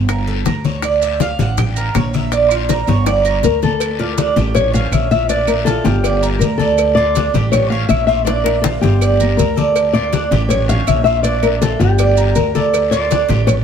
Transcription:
Already playing: G1
0.09 A#4, high bongo, high conga, long guiro, claves, maracas
0.27 A4, high conga
0.45 D2 A#4, high bongo, low bongo, high conga, short guiro, maracas
0.64 C#5, high bongo, high conga, short guiro, maracas
0.82 D5, high bongo, high conga, long guiro, claves, maracas
1.02 E5, high conga, maracas
1.20 F5, high bongo, high conga, short guiro, maracas
1.39 A1 F#5, high conga, short guiro, maracas
1.58 G5, high bongo, high conga, low conga, long guiro, claves, maracas
1.76 A#4, high conga, maracas
1.95 A#1 C#5, high bongo, low bongo, high conga, short guiro, claves, maracas
2.13 E5, high conga, short guiro, maracas
2.32 D5, high bongo, high conga, long guiro, maracas
2.51 F4, high bongo, high conga, claves, maracas
2.69 A#4, high bongo, high conga, short guiro, maracas
2.87 G1 C#5, high bongo, high conga, short guiro, maracas
3.06 D5, high bongo, high conga, long guiro, claves, maracas
3.25 A#4, high conga, maracas
3.43 D2 A#4, low bongo, high conga, short guiro, maracas
3.62 A4, low bongo, high conga, short guiro, maracas
3.80 cowbell, high conga, long guiro, claves, maracas
3.99 F4 D5, cowbell, high conga
4.18 D4, cowbell, high conga, short guiro, maracas
4.36 A1 G4, cowbell, high conga, short guiro, maracas
4.55 C#5, cowbell, high conga, low conga, long guiro, claves, maracas
4.74 C#4 F5, high conga, low conga, maracas
4.91 A#1 E5, cowbell, high conga, short guiro, claves, maracas
5.11 F4 E5, high conga, short guiro, maracas
5.29 D4 D5, cowbell, high conga, long guiro, maracas
5.47 A#4, cowbell, high conga, claves, maracas
5.65 F4 A4, cowbell, high conga, short guiro, maracas
5.84 G1 G4, cowbell, high conga, short guiro, maracas
6.04 D5, cowbell, high conga, long guiro, claves, maracas
6.23 A#4, high conga, maracas
6.39 D2 A#4, cowbell, high conga, short guiro, maracas
6.58 A4 D5, cowbell, high conga, short guiro, maracas
6.78 cowbell, high conga, long guiro, claves, maracas
6.95 F4 D5, cowbell, high conga
7.15 D4, cowbell, high conga, short guiro, maracas
7.34 A1 G4, cowbell, high conga, short guiro, maracas
7.52 C#5, cowbell, high conga, low conga, long guiro, claves, maracas
7.70 C#4 F5, high conga
7.89 A#1 E5, cowbell, high conga, short guiro, claves, maracas
8.07 F4 E5, short guiro, maracas
8.25 D4 D5, cowbell, high bongo, high conga, long guiro, maracas
8.44 A#4, cowbell, high bongo, high conga, claves
8.61 F4 A4, cowbell, high bongo, short guiro, maracas
8.66 high conga
8.81 G1 G4, cowbell, high conga, short guiro, maracas
9.01 D5, cowbell, high conga, long guiro, claves, maracas
9.20 A#4, low bongo, high conga, maracas
9.37 D2 A#4, cowbell, low bongo, high conga, short guiro, maracas
9.56 A4 D5, cowbell, low bongo, high conga, short guiro, maracas
9.76 cowbell, high conga, long guiro, claves, maracas
9.93 F4 D5, cowbell, high conga
10.13 D4, cowbell, high conga, short guiro, maracas
10.31 A1 G4, cowbell, high conga, short guiro, maracas
10.49 C#5, cowbell, high conga, low conga, long guiro, claves, maracas
10.69 C#4 F5, high conga, low conga, maracas
10.87 A#1 E5, cowbell, high conga, short guiro, claves, maracas
11.04 F4 E5, short guiro, maracas
11.23 D4 D5, cowbell, high conga, long guiro, maracas
11.43 A#4, cowbell, high conga, claves, maracas
11.61 F4 A4, cowbell, high conga, short guiro, maracas
11.79 G1 G4, cowbell, high conga, short guiro, maracas
11.99 D5, cowbell, high conga, long guiro, claves, maracas
12.17 A#4, high conga, maracas
12.35 D2 A#4, cowbell, high conga, short guiro, maracas
12.55 A4 D5, cowbell, high conga, short guiro, maracas
12.74 cowbell, high conga, long guiro, claves, maracas
12.91 F4 D5, cowbell, high conga, maracas
13.11 D4, cowbell, high conga, short guiro, maracas
13.29 A1 G4, cowbell, high conga, short guiro, maracas
13.47 C#5, cowbell, high conga, low conga, long guiro, claves, maracas

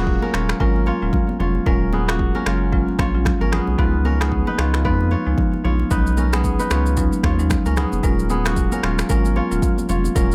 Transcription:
Already playing: D#1 F#3 G#3 A#3 C#4 F4 F#4 G#4
0.07 kick
0.22 C#4 A#4, high conga
0.33 D#1 F#3 G#3 C#4 F4 C#5, finger snap, cross-stick
0.49 finger snap, cross-stick
0.60 G#1 F#3 G#3 C#4 F4 A#4, kick
0.76 high conga
0.86 F4 C#5, high conga
1.02 D#1 F#3 G#3 C#4 F4
1.13 kick, low conga
1.29 high conga
1.39 F1 F#3 G#3 C#4 F4 C#5, low conga
1.55 high conga
1.66 D#1 F#3 G#3 C#4 F4 A#4, kick, low conga
1.93 B3 G#4, high conga
2.08 F#3 G#3 A#3 C#4 F4 F#4, finger snap, cross-stick, high conga
2.19 kick
2.35 C#4 A#4, high conga
2.46 F#1 F#3 G#3 C#4 F4 C#5, finger snap, cross-stick
2.72 F#3 G#3 C#4 F4, kick
2.88 high conga
2.99 A#1 F4 C#5, finger snap, kick, cross-stick, high conga
3.14 F#3 G#3 C#4 F4
3.25 finger snap, kick, cross-stick, low conga
3.41 G#1 C#4 A#4, high conga
3.52 F#3 G#3 B3 C#4 F4 G#4, finger snap, cross-stick, low conga
3.67 B1, high conga
3.78 C#2 F3 G#3 B3 D#4 F4 B4, kick, low conga
4.05 C#4 A#4, high conga
4.20 F3 G#3 B3 D#4 G#4, finger snap, cross-stick, high conga
4.32 kick
4.47 D#4 B4, high conga
4.58 C#2 F3 G#3 B3 D#4 F4 C#5, finger snap, cross-stick
4.74 finger snap, cross-stick
4.84 F2 F3 G#3 B3 D#4 F4 B4, kick
5.01 high conga
5.11 F4 C#5, high conga
5.26 C#2 F3 G#3 B3 D#4
5.38 kick, low conga
5.54 high conga
5.64 A#1 F3 G#3 B3 D#4 F4 C#5, low conga
5.80 high conga
5.91 B1 F#3 G#3 C#4 D#4 B4, kick, low conga, shaker
6.07 shaker
6.17 C#4 A#4, high conga, shaker
6.32 F#3 G#3 B3 C#4 D#4 G#4, finger snap, cross-stick, high conga, shaker
6.44 kick, shaker
6.59 D#4 B4, high conga, shaker
6.70 C#2 F#3 G#3 C#4 D#4 F4 C#5, finger snap, cross-stick, shaker
6.86 shaker
6.97 F#3 G#3 C#4 D#4, kick, shaker
7.13 high conga, shaker
7.23 D#2 F4 C#5, finger snap, kick, cross-stick, high conga
7.39 F#3 G#3 C#4 D#4, shaker
7.50 finger snap, kick, cross-stick, low conga, shaker
7.66 C#2 C#4 A#4, high conga, shaker
7.76 F#3 G#3 B3 C#4 D#4 G#4, finger snap, cross-stick, low conga, shaker
7.92 F1, high conga, shaker
8.03 D#1 F#3 G#3 C#4 F4 A#4, kick, low conga, shaker
8.19 shaker
8.30 B3 G#4, high conga, shaker
8.45 F#3 G#3 A#3 C#4 F4 F#4, finger snap, cross-stick, high conga, shaker
8.56 kick, shaker
8.72 C#4 A#4, high conga, shaker
8.83 D#1 F#3 G#3 C#4 F4 C#5, finger snap, cross-stick
8.99 finger snap, cross-stick, shaker
9.09 G#1 F#3 G#3 C#4 F4 A#4, kick, shaker
9.25 high conga, shaker
9.36 F4 C#5, high conga
9.51 D#1 F#3 G#3 C#4 F4, shaker
9.62 kick, low conga, shaker
9.78 high conga, shaker
9.89 F1 F#3 G#3 C#4 F4 C#5, low conga, shaker
10.04 high conga, shaker
10.15 D#1 F#3 G#3 C#4 F4 A#4, kick, low conga, shaker
10.32 shaker

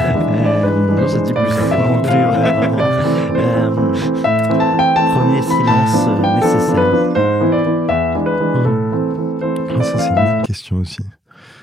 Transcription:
Already playing: E2 E5
0.14 E3 G#3 D4
0.38 E3 G#3 D4
0.45 D5
0.63 E3 G#3 D4 B4
0.88 E3 G#3 D4
0.98 C5
1.12 E3 G#3 D4
1.36 A2 D5
1.60 E3 A3 C4
1.71 E5
1.85 E3 A3 C4
2.08 E3 A3 C4 F5
2.33 E3 A3 C4
2.44 E5
2.57 E3 A3 C4
2.80 C3 D5
3.04 E3 A3 C4
3.29 E3 A3 C4
3.35 C5
3.53 E3 A3 C4
3.77 E3 A3 C4
4.01 E3 A3 C4
4.24 A2 E5
4.49 E3 A3 C4
4.60 A5
4.73 E3 A3 C4
4.79 G5
4.96 E3 A3 C4 A5
5.20 E3 A3 C4
5.46 E3 A3 C4
5.50 B5
5.67 A2 A5
5.93 F3 B3 D4
6.18 F3 B3 D4
6.24 G5
6.42 F3 B3 D4 A4
6.68 F3 B3 D4
6.77 B4
6.92 F3 B3 D4
7.15 G#2 C5
7.41 E3 B3 E4
7.52 D5
7.66 E3 B3 E4
7.89 E2 E5
8.15 E3 G#3 D4
8.26 B4
8.40 E3 G#3 D4
8.65 A2 A4
8.92 E3 A3 C4
9.17 E3 A3 C4
9.41 E3 A3 C4 C5
9.69 E3 A3 C4
9.80 D5
9.93 E3 A3 C4
9.98 F5
10.17 A2 E5

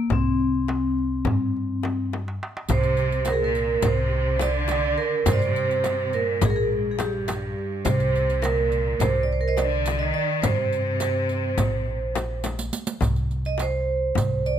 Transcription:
Already playing: A#3
0.10 C2 C4, frame drum, darbuka dum
0.27 darbuka ka
0.40 darbuka ka
0.55 darbuka ka
0.68 darbuka tek, frame drum
0.98 darbuka ka
1.25 G2, frame drum, darbuka dum
1.57 darbuka ka
1.83 darbuka tek, frame drum
2.13 darbuka tek, frame drum
2.28 darbuka ka
2.43 darbuka tek
2.57 darbuka ka
2.69 C2 C3 C5, riq, frame drum, darbuka dum
2.83 riq
2.97 riq, darbuka ka
3.12 riq, darbuka ka
3.25 A#2, riq, darbuka tek, frame drum
3.29 G#4 A#4
3.40 A#2
3.44 A#4
3.55 riq, darbuka ka
3.82 C2 C3 C5, riq, frame drum, darbuka dum
4.13 darbuka ka
4.39 D3 D5, riq, darbuka tek, frame drum
4.68 riq, darbuka tek, frame drum
4.98 A#4, darbuka ka
5.24 G2 D3 C5, riq, frame drum, darbuka dum
5.29 C3 D5
5.39 C5, riq
5.45 C3
5.56 riq
5.71 riq, darbuka ka
5.84 riq, darbuka tek, frame drum
6.13 A#2 A#4, riq
6.41 A#1 G#2 G#4, riq, frame drum, darbuka dum
6.50 A#4
6.55 G#2 G#4
6.72 darbuka ka
6.91 G#4
6.99 G2 G4, riq, darbuka tek, frame drum
7.28 riq, darbuka tek, frame drum
7.58 darbuka ka
7.85 C2 C3 C5, riq, frame drum, darbuka dum
8.00 riq
8.16 riq, darbuka ka
8.30 riq, darbuka ka
8.42 A#2 A#4, riq, darbuka tek, frame drum
8.72 riq, darbuka ka
9.00 C2 C3 C5, riq, frame drum, darbuka dum
9.23 D5
9.31 C5, darbuka ka
9.41 A#4
9.48 C5 D#5
9.57 D3 D5, riq, darbuka tek, frame drum
9.86 riq, darbuka tek, frame drum
9.99 D#3 D#5
10.14 D5, darbuka ka
10.42 G2 C3 C5, riq, frame drum, darbuka dum
10.59 darbuka ka
10.73 riq
10.87 darbuka ka
11.00 riq, darbuka tek, frame drum
11.29 riq, darbuka ka
11.58 A#1, riq, frame drum, darbuka dum
11.89 darbuka ka
12.15 riq, darbuka tek, frame drum
12.44 riq, darbuka tek, frame drum
12.59 riq
12.73 riq, darbuka ka
12.87 riq
13.01 C2, riq, frame drum, darbuka dum
13.16 riq
13.31 riq, darbuka ka
13.45 D#5, riq
13.58 riq, darbuka tek, frame drum
13.62 C5
14.15 C2, riq, frame drum, darbuka dum
14.46 D5, riq

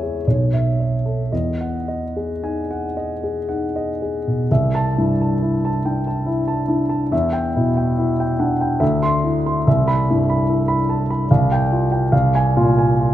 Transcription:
Already playing: E2 G#4 C#5 E5 G#5
0.03 G#4
0.27 B1 C#5
0.53 E5
0.80 C#5
1.06 A4
1.32 E2 D#5
1.61 F#5
1.88 D#5
2.17 G#4
2.43 D#4 G#5
2.71 F#5
2.97 D#5
3.24 G#4
3.49 D#4 F#5
3.76 D#5
4.02 G#4
4.27 B2
4.51 C2 E5
4.75 A5
4.98 G2 E4
5.22 A5
5.42 E4
5.65 A5
5.85 D4 G5
6.07 A5
6.26 E4
6.48 A5
6.68 D4 E4
6.89 A5
7.12 E2 E5
7.33 G5
7.56 B2 E4
7.77 G5
7.98 E4
8.20 G5
8.39 D4 F#5
8.61 G5
8.80 D2 E5
9.03 C6
9.24 E4
9.46 C6
9.67 C2 E5
9.88 B5
10.10 G2 E4
10.30 B5
10.49 E4
10.68 B5
10.89 A5
11.11 B5
11.31 C2 F5
11.52 G5
11.72 F4
11.92 G5
12.12 C2 F5
12.35 G#5
12.57 A#2 F4
12.78 G#5
13.00 F4

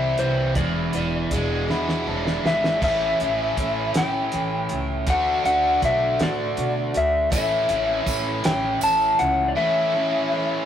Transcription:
Already playing: C2 C3 E3 G3 C4 E4 E5
0.18 C2 E3 G3 C4 E4 C5, closed hi-hat
0.55 E1 E2 B2 E3 G#3 D4 E4 D5, kick, closed hi-hat
0.93 E1 E3 G#3 D4 E4, closed hi-hat
1.31 E1 E3 G#3 D4 E4, kick, closed hi-hat
1.68 E2 B2 E3 G#3 D4 E4, snare
1.89 snare
2.06 E1 E3 G#3 D4 E4
2.27 snare
2.43 G#1 E3 G#3 D4 E4 E5, snare
2.64 snare
2.81 A1 A2 E3 A3 C#4 E4 E5, kick, crash
3.19 A1 A3 C#4 E4, closed hi-hat
3.57 A1 E3 A3 C#4 E4, kick, closed hi-hat
3.94 A1 A2 E3 A3 C#4 E4 G5, snare, closed hi-hat
4.32 A1 E3 A3 C#4 E4, closed hi-hat
4.69 C#2 A3 C#4 E4, closed hi-hat
5.07 D2 D3 A3 D4 F#4 F#5, kick, closed hi-hat
5.45 D2 A3 D4 F#4 F#5, closed hi-hat
5.82 B1 D3 A3 D4 F#4 E5, kick, closed hi-hat
6.20 A2 D3 A3 D4 F#4 D5, snare, closed hi-hat
6.56 B2 D3 A3 D4 F#4, closed hi-hat
6.94 D2 A3 D4 F#4 E5, closed hi-hat
7.30 A1 A2 E3 A3 C#4 E4 E5, kick, closed hi-hat, tambourine
7.69 A1 A3 C#4 E4, closed hi-hat
8.06 A1 E3 A3 C#4 E4, kick, closed hi-hat, tambourine
8.44 A1 A2 E3 A3 C#4 E4 G5, snare, closed hi-hat
8.81 A1 E3 A3 C#4 E4 A5, closed hi-hat, tambourine
9.00 tambourine
9.19 C#2 A3 C#4 E4 F#5, closed hi-hat
9.48 D5
9.56 A2 E3 A3 C#4 E4 E5
9.93 A3 C#4 E4
10.30 E3 A3 C#4 E4

